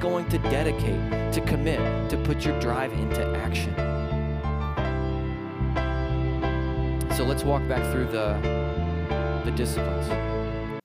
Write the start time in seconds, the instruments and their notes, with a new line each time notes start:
Already playing: grand piano A2 E3 E4 A4 C#5 E5, string section C#3 E3 A3 E4 A4
0.28 fingered electric bass A1
0.44 fingered electric bass A1, grand piano E4 A4 C#5 G5
0.78 fingered electric bass A1
1.11 fingered electric bass A1, grand piano E4 A4 C#5 E5
1.45 fingered electric bass A1
1.77 fingered electric bass A1, grand piano E4 A4 C#5 D5
1.86 grand piano E5
2.11 fingered electric bass C#2
2.43 fingered electric bass D2, grand piano A2 F4 A4 D5 F5, string section D3 A3 F4
2.95 fingered electric bass D2
3.10 fingered electric bass D2, grand piano F4 A4 D5 F5
3.45 fingered electric bass E2
3.77 fingered electric bass D2, grand piano F4 A4 D5 E5
4.10 fingered electric bass D2, grand piano E5 A5
4.43 fingered electric bass D2, grand piano G5 C6
4.60 grand piano A5 D6
4.77 fingered electric bass C2, grand piano G2 E4 G4 C5 D#5, string section C3 E3 G3 E4 G4
4.85 grand piano E5
5.60 fingered electric bass C2
5.76 fingered electric bass C2, grand piano E4 G4 C5 E5
6.10 fingered electric bass C2
6.42 fingered electric bass C2, grand piano E4 G4 C5 E5
6.77 fingered electric bass C2
7.10 fingered electric bass C2, grand piano E4 G4 C5 E5
7.43 fingered electric bass C#2
7.76 fingered electric bass D2, grand piano A2 F4 A4 D5 F5, string section D3 A3 F4 A4
8.27 fingered electric bass D2
8.43 fingered electric bass D2, grand piano F4 A4 D5 F5
8.77 fingered electric bass E2
9.09 fingered electric bass D2, grand piano E4 A4 D5 G5
9.16 grand piano F4
9.44 fingered electric bass D2
9.76 fingered electric bass D2, grand piano F4 A4 D5 E5
10.10 fingered electric bass A1, grand piano A2 E3 E4 A4 C#5 E5, string section C#3 E3 E4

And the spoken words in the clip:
going to dedicate, to commit, to put your drive into action. So, let's walk back through the, the disciplines.